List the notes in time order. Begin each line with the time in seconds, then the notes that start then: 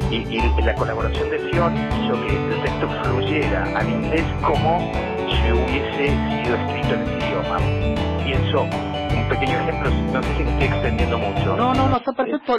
Already playing: A4
0.00 A1 A2 E3 G3 C#4 G4 A4, cajon bass
0.24 G3 C#4 G4 A4
0.38 C#2 G3 C#4 G4 A5, cajon slap
0.42 A4
0.61 G3 C#4 G4 A4 F#5
0.77 E2 A2 E3 G3 C#4 G4 A4 E5, cajon bass
1.00 C#2 G3 C#4 G4 A4 B4, cajon slap
1.14 E2 G3 C#4 G4 A4, cajon slap
1.38 G3 C#4 F#4 G4 A4
1.53 D2 D3 A3 D4 F#4 A4, cajon bass
1.75 D3 A3 D4 F#4 A4
1.90 A2 D3 A3 B3 D4 F#4 A4, cajon slap
2.13 D3 B3 D4 F#4 A4
2.28 F#2 D3 A3 B3 D4 F#4 A4, cajon bass
2.50 D3 B3 D4 F#4 A4 B4, cajon slap
2.66 F#1 D3 A3 D4 F#4 A4, cajon slap
2.88 D3 A3 D4 F#4 A4
3.04 G1 G2 D3 G3 D4 G4 B4, cajon bass
3.25 G2 D3 D4 F#4 G4 B4
3.41 B1 G2 E3 G3 D4 G4 B4, cajon slap
3.64 G2 E3 D4 G4 B4
3.80 D2 G2 E3 G3 D4 G4 B4, cajon bass
4.02 B1 G2 E3 D4 G4 B4, cajon slap
4.16 E1 G2 D3 G3 D4 G4 B4, cajon slap
4.38 G2 D4 G4 B4
4.43 D3
4.54 A1 A2 E3 G3 C#4 G4 A4 F#5, cajon bass
4.78 A2 E3 G3 C#4 G4 A4 E5
4.93 E2 A2 F#3 G3 C#4 G4 A4 B4, cajon slap
5.06 A4
5.17 A2 F#3 G3 C#4 F#4 G4 A4
5.31 C#2 A2 E3 F#3 G3 C#4 E4 G4 A4, cajon bass
5.43 A4
5.53 A2 F#3 G3 C#4 G4 A4, cajon slap
5.68 E2 A2 E3 G3 C#4 G4 A4, cajon slap
5.92 A2 E3 G3 C#4 G4 A4
6.07 D2 D3 A3 D4 F#4 A4, cajon bass
6.30 D3 A3 D4 F#4 A4 F5
6.45 F#2 D3 A3 B3 D4 F#4 A4, cajon slap
6.68 D3 B3 D4 F#4 A4
6.83 A2 D3 A3 B3 D4 F#4 A4 D5, cajon bass
7.05 F#2 D3 B3 D4 F#4 A4, cajon slap
7.20 B1 D3 A3 D4 F#4 A4 D5, cajon slap
7.43 D3 A3 F#4 A4 D5
7.47 D4
7.58 G1 G2 D3 G3 D4 G4 A4 D5, cajon bass
7.62 B4
7.81 D2 D4 G4 A4 B4 D5, cajon slap
7.96 E2 G2 E3 G3 D4 G4 A4 B4 D5, cajon slap
8.18 G2 D3 D4 G4 B4 E5, cajon slap
8.32 G2 E3 G3 D4 G4 B4 E5, cajon bass
8.37 B4
8.56 D4 G4 B4 E5, cajon slap
8.72 E2 G2 D3 G3 D4 G4 B4 D5 F#5, cajon slap
8.93 G2 D3 D4 G4 B4 D5 F#5, cajon slap
9.09 G1 G2 D3 G3 D4 G4 B4 D5 F#5, cajon bass
9.32 D4 G4 B4 G5, cajon slap
9.47 B1 G2 E3 G3 D4 G4 B4, cajon slap
9.70 G2 D3 D4 G4 B4, cajon slap
9.85 D2 G2 E3 G3 D4 G4 B4, cajon bass
10.08 D4 G4 B4, cajon slap
10.23 B1 G2 D3 G3 D4 G4 B4, cajon slap
10.46 G2 D3 D4 G4 B4, cajon slap
10.60 G1 G2 D3 G3 D4 G4 B4 F5, cajon bass
10.73 D5
10.83 D2 D4 G4 B4 F5, cajon slap
10.98 E2 G2 E3 G3 D4 G4 F5, cajon slap
11.02 B4
11.11 D5
11.21 G2 D3 D4 G4 B4 F5, cajon slap
11.36 G2 E3 G3 D4 G4 B4 F5, cajon bass
11.48 D5
11.60 D4 G4 B4 F5, cajon slap
11.73 G1 G2 D3 G3 D4 G4 B4 F5, cajon slap
11.86 D5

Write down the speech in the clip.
Y, y la colaboración de Fion hizo que el texto fluyera al inglés como si hubiese sido escrito en ese idioma. Pienso, un pequeño ejemplo, no sé si me estoy extendiendo mucho. No, no, no, está perfecto.